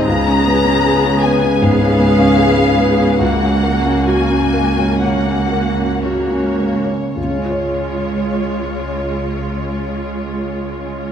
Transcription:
0.05 cello section C#2, grand piano C#2, viola section B3 G#4, violin section A#5
0.28 grand piano C#4
0.46 grand piano B3
0.66 grand piano C#4
0.86 grand piano G#4
1.05 grand piano C#4
1.22 violin section G#5
1.26 grand piano B3
1.44 grand piano C#4
1.61 grand piano G#2, viola section B3 G#4, violin section F5
1.81 grand piano C#4
1.99 grand piano B3
2.19 grand piano C#4
2.39 grand piano G#4
2.59 grand piano C#4
2.79 grand piano B3
2.99 grand piano C#4
3.20 grand piano C#2, viola section A#3 F#4, violin section F#5
3.42 grand piano C#4
3.63 grand piano A#3
3.86 grand piano C#4
4.07 grand piano F#4, violin section G#5
4.30 grand piano C#4
4.53 grand piano A#3
4.78 grand piano C#4
5.01 grand piano C#3, viola section A#3 F#4, violin section F#5
5.28 grand piano C#4
5.52 grand piano A#3
5.77 grand piano C#4
6.03 viola section A#3 F#4, grand piano F#4, violin section C#5
6.31 grand piano C#4
6.63 grand piano A#3
6.91 grand piano C#4
7.16 cello section C#2, grand piano C#2, viola section G#3 F4, violin section C#5
7.24 grand piano C#3
7.31 grand piano G#3
7.38 grand piano C#4
7.45 grand piano F4
7.51 grand piano C#5

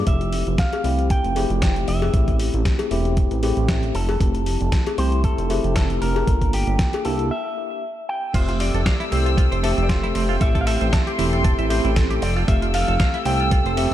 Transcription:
0.06 analog synth bass F1, tine electric piano A3 C4 E4 G4, clean electric guitar E5, kick, closed hi-hat
0.21 closed hi-hat
0.33 open hi-hat
0.47 analog synth bass F1, closed hi-hat
0.58 clean electric guitar F5, kick, snare, closed hi-hat
0.73 closed hi-hat, cowbell
0.84 analog synth bass C2, tine electric piano A3 C4 E4 G4, open hi-hat
0.99 closed hi-hat
1.10 clean electric guitar G5, kick, closed hi-hat
1.24 analog synth bass F1, closed hi-hat
1.35 tine electric piano A3 C4 E4 G4, open hi-hat, cowbell
1.50 analog synth bass F1, closed hi-hat
1.62 kick, snare, closed hi-hat
1.76 closed hi-hat
1.88 analog synth bass F1, clean electric guitar E5, open hi-hat
2.02 cowbell
2.12 analog synth bass A1, tine electric piano A3 C4 E4 G4, kick, closed hi-hat
2.28 kick, closed hi-hat
2.39 open hi-hat
2.54 analog synth bass A1, closed hi-hat
2.65 kick, snare, closed hi-hat
2.79 closed hi-hat, cowbell
2.91 analog synth bass E1, tine electric piano A3 C4 E4 G4, open hi-hat
3.05 closed hi-hat
3.17 kick, closed hi-hat
3.31 analog synth bass A1, closed hi-hat
3.43 tine electric piano A3 C4 E4 G4, open hi-hat, cowbell
3.57 analog synth bass A1, closed hi-hat
3.68 kick, snare, closed hi-hat
3.83 closed hi-hat
3.95 analog synth bass F1, clean electric guitar A4, open hi-hat
4.09 cowbell
4.19 analog synth bass F1, tine electric piano A3 C4 E4 G4, kick, closed hi-hat
4.35 closed hi-hat
4.46 open hi-hat
4.61 analog synth bass F1, closed hi-hat
4.72 kick, snare, closed hi-hat
4.86 closed hi-hat, cowbell
4.98 analog synth bass C2, tine electric piano A3 C4 E4 G4, clean electric guitar C5, open hi-hat
5.12 closed hi-hat
5.24 clean electric guitar A4, kick, closed hi-hat
5.38 analog synth bass F1, closed hi-hat
5.49 tine electric piano A3 C4 E4 G4, open hi-hat, cowbell
5.64 analog synth bass F1, closed hi-hat
5.76 clean electric guitar A4, kick, snare, closed hi-hat
5.90 closed hi-hat
6.02 analog synth bass F1, clean electric guitar A#4, open hi-hat
6.16 cowbell
6.27 analog synth bass G1, tine electric piano A#3 D4 F4 A4, kick, closed hi-hat
6.42 kick, closed hi-hat
6.53 clean electric guitar G4, open hi-hat
6.67 analog synth bass G1, closed hi-hat
6.79 kick, snare, closed hi-hat
6.93 closed hi-hat, cowbell
7.05 analog synth bass C2, tine electric piano A#3 D4 E4 G4, clean electric guitar A4, open hi-hat
7.19 closed hi-hat
7.31 clean electric guitar E5
8.09 clean electric guitar G5
8.33 analog synth bass F1, tine electric piano A3 C4 G4 E5, clean electric guitar F4 C5, string section A4 G5 E6, kick, closed hi-hat, ride, crash
8.49 clean electric guitar F4, closed hi-hat
8.60 clean electric guitar F4 D5, open hi-hat, ride
8.74 analog synth bass F1, clean electric guitar A4, closed hi-hat
8.86 clean electric guitar F5, kick, snare, closed hi-hat, ride
9.00 clean electric guitar E4, closed hi-hat
9.11 analog synth bass C2, tine electric piano A3 C4 G4, clean electric guitar C4 C5, open hi-hat, ride
9.26 clean electric guitar F4, closed hi-hat
9.37 clean electric guitar F4, kick, closed hi-hat, ride
9.52 analog synth bass F1, clean electric guitar C5, closed hi-hat
9.63 tine electric piano A3 C4 G4 E5, clean electric guitar A4, open hi-hat, ride
9.78 analog synth bass F1, clean electric guitar C4, closed hi-hat
9.83 clean electric guitar D5
9.89 clean electric guitar F4 C5, kick, snare, closed hi-hat, ride
10.03 clean electric guitar E4, closed hi-hat
10.15 analog synth bass F1, clean electric guitar C4, open hi-hat, ride
10.29 clean electric guitar F4
10.40 analog synth bass A1, tine electric piano A3 C4 E4 G4, clean electric guitar A4 E5, string section C6, kick, closed hi-hat, ride
10.55 clean electric guitar A4, kick, closed hi-hat
10.61 clean electric guitar F5
10.67 clean electric guitar A4 E5, open hi-hat, ride
10.81 analog synth bass A1, clean electric guitar C5, closed hi-hat
10.93 clean electric guitar A5, kick, snare, closed hi-hat, ride
11.07 clean electric guitar G4, closed hi-hat
11.18 analog synth bass E1, tine electric piano A3 C4 E4 G4, clean electric guitar E4, open hi-hat, ride
11.33 clean electric guitar A4, closed hi-hat
11.44 clean electric guitar A4, kick, closed hi-hat, ride
11.59 analog synth bass A1, clean electric guitar E5, closed hi-hat
11.70 tine electric piano A3 C4 E4 G4, clean electric guitar C5, open hi-hat, ride
11.85 analog synth bass A1, clean electric guitar E4, closed hi-hat
11.96 clean electric guitar A4, kick, snare, closed hi-hat, ride
12.10 clean electric guitar G4, closed hi-hat
12.22 analog synth bass F1, clean electric guitar C4 D5, string section E6, open hi-hat, ride
12.37 clean electric guitar F4
12.47 analog synth bass F1, tine electric piano A3 C4 G4 F5, clean electric guitar F4 E5, kick, closed hi-hat, ride
12.62 clean electric guitar F4, closed hi-hat
12.74 clean electric guitar F4 F5, open hi-hat, ride
12.88 analog synth bass F1, clean electric guitar A4, closed hi-hat
13.00 clean electric guitar F5, kick, snare, closed hi-hat, ride
13.14 clean electric guitar E4, closed hi-hat
13.25 analog synth bass C2, tine electric piano A3 C4 G4, clean electric guitar C4 G5, open hi-hat, ride
13.40 clean electric guitar F4, closed hi-hat
13.51 clean electric guitar F4, kick, closed hi-hat, ride
13.66 analog synth bass F1, clean electric guitar C5, closed hi-hat
13.76 tine electric piano A3 C4 G4 E5, clean electric guitar A4, open hi-hat, ride

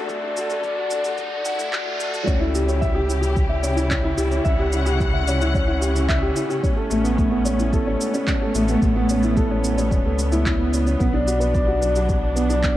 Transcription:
Already playing: string section D2 D3 F#4 A4, grand piano A3 D4 F#4 A4 D5, riser
0.09 grand piano A3, kick, shaker
0.23 grand piano D4
0.37 grand piano F#4, shaker
0.50 grand piano A4, shaker
0.64 grand piano D5, kick, shaker
0.78 grand piano F#4
0.91 grand piano D4, shaker
1.04 grand piano F#4, shaker
1.18 grand piano F#4, kick, shaker
1.31 grand piano D5
1.45 grand piano F#5, shaker
1.59 grand piano A3, shaker
1.72 grand piano F#4, kick, clap, shaker
1.85 grand piano A3
1.99 grand piano A4, shaker
2.12 grand piano A4, shaker
2.26 analog synth bass C#2, string section C#3 C#4 E4 G4, grand piano C#4, kick, shaker
2.40 grand piano E4
2.54 grand piano G4, shaker
2.68 grand piano C#5, shaker
2.81 grand piano E5, kick, shaker
2.95 grand piano G4
3.08 grand piano E4, shaker
3.21 grand piano G4, shaker
3.35 grand piano G4, kick, shaker
3.49 grand piano E5
3.63 grand piano C#4, shaker
3.76 grand piano E4, shaker
3.90 grand piano C#4, kick, clap, shaker
4.04 grand piano E4
4.17 analog synth bass C#2, grand piano G4, shaker
4.31 grand piano C#5, shaker
4.45 analog synth bass C#2, grand piano E5, string section F#5, kick, shaker
4.59 grand piano G4
4.72 grand piano E4, shaker
4.86 grand piano G4, shaker
5.00 grand piano G4, kick, shaker
5.13 grand piano E5
5.27 grand piano C#4, shaker
5.41 grand piano E4, shaker
5.54 grand piano C#4, kick, shaker
5.67 grand piano E4
5.81 grand piano G4, shaker
5.95 grand piano C#5, shaker
6.09 grand piano E5, kick, clap, shaker
6.22 grand piano G4
6.35 grand piano E4, shaker
6.49 grand piano G4, shaker
6.63 string section A3 B3, grand piano C#4, kick, shaker
6.76 grand piano A4
6.90 analog synth bass A1, grand piano A3, shaker
7.04 grand piano B3, shaker
7.17 grand piano A3, kick, shaker
7.31 grand piano B3
7.45 grand piano C#4, shaker
7.59 grand piano E4, shaker
7.73 grand piano A4, kick, shaker
7.86 grand piano C#4
8.00 grand piano B3, shaker
8.14 grand piano C#4, shaker
8.27 grand piano C#4, kick, clap, shaker
8.41 grand piano A4
8.55 analog synth bass A1, grand piano A3, shaker
8.68 grand piano B3, shaker
8.82 analog synth bass A1, grand piano A3, kick, shaker
8.96 grand piano B3
9.09 grand piano C#4, shaker
9.23 grand piano E4, shaker
9.37 grand piano A4, kick, shaker
9.50 grand piano C#4
9.63 grand piano B3, shaker
9.77 grand piano C#4, shaker
9.91 analog synth bass E1, grand piano C#4, kick, shaker
10.05 analog synth bass C#2, grand piano A4
10.18 grand piano C#4, shaker
10.32 grand piano E4, shaker
10.46 grand piano E4, kick, clap, shaker
10.59 grand piano B3
10.72 grand piano C#4, shaker
10.86 grand piano C#4, shaker
10.99 analog synth bass B1, string section F#3 D4, grand piano B3, kick, shaker
11.13 grand piano D4
11.27 grand piano F#4, shaker
11.40 grand piano B4, shaker
11.54 grand piano D5, kick, shaker
11.67 grand piano F#4
11.81 grand piano D4, shaker
11.95 grand piano F#4, shaker
12.09 grand piano F#4, kick, shaker
12.22 grand piano D5
12.36 grand piano B3, shaker
12.49 grand piano D4, shaker
12.63 grand piano B3, kick, clap, shaker

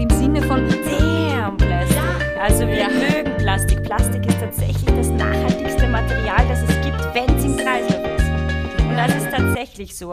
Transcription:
0.10 fingered electric bass C2, clean electric guitar C3 G3 A#3 D#4, reed electric piano A#3 D4 D#4 G4, kick, closed hi-hat
0.27 muted clean electric guitar stroke
0.39 lead electric guitar C5, muted clean electric guitar stroke, closed hi-hat
0.56 clean electric guitar G3 A#3 D#4
0.69 lead electric guitar C5, snare, closed hi-hat
0.86 clean electric guitar C3 G3 A#3 D#4, muted fingered electric bass stroke
0.99 fingered electric bass G2, lead electric guitar A#4, muted clean electric guitar stroke, kick, closed hi-hat
1.17 muted clean electric guitar stroke
1.29 lead electric guitar A#4, closed hi-hat
1.48 muted clean electric guitar stroke
1.59 fingered electric bass C2, clean electric guitar C3 G3 A#3 D#4, lead electric guitar C5, kick, closed hi-hat
1.90 clean electric guitar C3 G3 A#3 D#4, snare, closed hi-hat
2.19 lead electric guitar D5, muted clean electric guitar stroke, closed hi-hat
2.36 muted clean electric guitar stroke
2.49 fingered electric bass G1, clean electric guitar G2 F3 A#3 D4, reed electric piano A#3 D4 F4 A4, kick, closed hi-hat
2.66 muted clean electric guitar stroke
2.79 muted clean electric guitar stroke, closed hi-hat
2.95 clean electric guitar F3 A#3 D4
3.08 snare, closed hi-hat
3.25 clean electric guitar G2 F3 A#3 D4, muted fingered electric bass stroke
3.38 fingered electric bass G1, muted clean electric guitar stroke, closed hi-hat
3.56 muted clean electric guitar stroke
3.69 kick, closed hi-hat
3.86 muted clean electric guitar stroke
3.99 clean electric guitar G2 F3 A#3 D4, fingered electric bass G2, kick, closed hi-hat
4.15 muted clean electric guitar stroke
4.28 clean electric guitar G2 F3 A#3 D4, snare, closed hi-hat
4.58 fingered electric bass G1, muted clean electric guitar stroke, open hi-hat
4.75 muted clean electric guitar stroke
4.87 fingered electric bass D#2, clean electric guitar D#3 A#3 C#4 G4, reed electric piano A#3 C#4 F4 G4, string section D#5 G5 C#6, kick, closed hi-hat
5.04 muted clean electric guitar stroke
5.19 lead electric guitar D#5, muted clean electric guitar stroke, closed hi-hat
5.34 clean electric guitar A#3 C#4 G4
5.48 snare, closed hi-hat
5.65 clean electric guitar D#3 A#3 C#4 G4, muted fingered electric bass stroke
5.78 fingered electric bass A#1, lead electric guitar C#5, kick, closed hi-hat
5.94 muted clean electric guitar stroke, snare
6.08 lead electric guitar C#5, closed hi-hat
6.24 muted clean electric guitar stroke
6.38 fingered electric bass D#2, clean electric guitar D#3 A#3 C#4 G4, kick, snare, closed hi-hat
6.55 muted clean electric guitar stroke
6.68 clean electric guitar D#3 A#3 C#4 G4, lead electric guitar C#5, snare, closed hi-hat
6.94 lead electric guitar A4
6.99 lead electric guitar A#4, muted clean electric guitar stroke, closed hi-hat
7.15 muted clean electric guitar stroke
7.28 fingered electric bass A#1, clean electric guitar D#3 A#3 C#4 G4, reed electric piano A#3 C#4 F4 G4, string section D#6, kick, closed hi-hat
7.45 muted clean electric guitar stroke
7.58 lead electric guitar D#5, muted clean electric guitar stroke, closed hi-hat
7.74 clean electric guitar A#3 C#4 G4
7.89 snare, closed hi-hat
8.04 clean electric guitar D#3 A#3 C#4 G4, muted fingered electric bass stroke
8.18 fingered electric bass D#2, lead electric guitar C#5, muted clean electric guitar stroke, kick, closed hi-hat
8.35 muted clean electric guitar stroke, snare
8.49 lead electric guitar C#5, closed hi-hat
8.65 muted clean electric guitar stroke
8.78 clean electric guitar D#3 A#3 C#4 G4, fingered electric bass D#3, kick, closed hi-hat
8.95 muted clean electric guitar stroke
9.08 clean electric guitar D#3 A#3 C#4 G4, snare, closed hi-hat
9.38 fingered electric bass F#2, reed electric piano A#3 C#4 F4 G4, lead electric guitar A#4, muted clean electric guitar stroke, closed hi-hat

